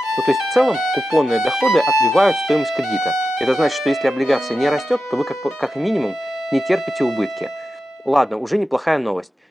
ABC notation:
X:1
M:4/4
L:1/16
Q:1/4=84
K:Em
V:1 name="Violin"
a2 g e f g a f g b a2 g2 e2 | f3 g f d e c [B,^d]2 f d B3 d | e12- e2 z2 |]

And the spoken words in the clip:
Ну, то есть в целом купонные доходы отбивают стоимость кредита. Это значит, что если облигация не растет, то вы как, как минимум не терпите убытки. Ладно, уже неплохая новость.